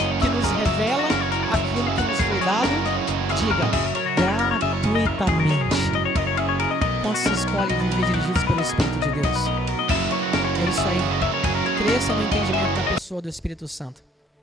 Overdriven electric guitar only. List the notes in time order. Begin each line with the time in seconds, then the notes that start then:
Already playing: E3 A#3 C#4 F#4
0.21 E3 A#3 C#4 F#4
0.42 F#2 C#3 E3 A#3 C#4 F#4
0.65 F#2 C#3 E3 A#3 C#4 F#4
0.87 E3 A#3 C#4 F#4
1.08 E3 A#3 C#4 F#4
1.74 E3 A#3 C#4 F#4
1.97 F#2 C#3 E3 A#3 C#4 F#4
2.19 F#2 C#3 E3 A#3 C#4 F#4
2.41 E3 A#3 C#4 F#4
2.63 E3 A#3 C#4 F#4
3.29 E3 A#3 C#4 F#4
3.51 F#2 C#3 E3 A#3 C#4 F#4
9.88 F#2 C#3 E3 A#3 C#4 F#4
10.11 E3 A#3 C#4 F#4
10.32 E3 A#3 C#4 F#4
10.99 E3 A#3 C#4 F#4
11.20 F#2 C#3 E3 A#3 C#4 F#4
11.42 F#2 C#3 E3 A#3 C#4 F#4
11.64 E3 A#3 C#4 F#4
11.87 E3 A#3 C#4 F#4
12.53 E3 A#3 C#4 F#4
12.74 F#2 C#3 E3 A#3 C#4 F#4